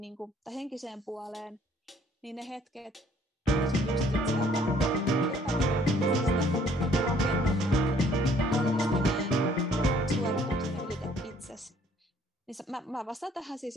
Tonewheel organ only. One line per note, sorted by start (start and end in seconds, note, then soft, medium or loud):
4.28 4.86 D4 medium
4.28 4.86 D#4 medium
4.28 4.86 F4 medium
4.28 4.87 A#4 medium
5.48 5.61 D4 medium
5.48 5.61 D#4 medium
5.48 5.61 F4 medium
5.48 5.61 A#4 medium
6.01 6.30 A#3 medium
6.01 6.30 C4 medium
6.01 6.30 F4 medium
6.01 6.31 A4 medium
6.53 6.68 A#3 medium
6.53 6.68 C4 medium
6.53 6.68 F4 medium
6.53 6.68 A4 medium
6.80 6.87 A#3 medium
6.80 6.88 C4 medium
6.80 6.88 F4 medium
6.80 6.88 A4 medium
6.93 7.52 A#3 medium
6.93 7.52 C4 medium
6.93 7.52 F4 medium
6.93 7.52 A4 medium
8.51 9.10 D4 medium
8.51 9.10 D#4 medium
8.51 9.11 F4 medium
8.51 9.11 A#4 medium
9.71 9.84 D4 medium
9.71 9.84 D#4 medium
9.71 9.85 F4 medium
9.71 9.85 A4 medium
10.23 10.53 A#3 medium
10.23 10.54 C4 medium
10.23 10.54 F4 medium
10.23 10.54 A4 medium
10.77 10.92 A#3 medium
10.77 10.92 C4 medium
10.77 10.92 F4 medium
10.77 10.93 A4 medium
11.04 11.11 A#3 medium
11.04 11.11 C4 medium
11.04 11.12 F4 medium
11.04 11.12 A4 medium
11.17 11.76 A#3 medium
11.17 11.76 C4 medium
11.17 11.76 F4 medium
11.17 11.76 A4 medium
11.44 11.68 F5 medium
11.71 11.95 A5 medium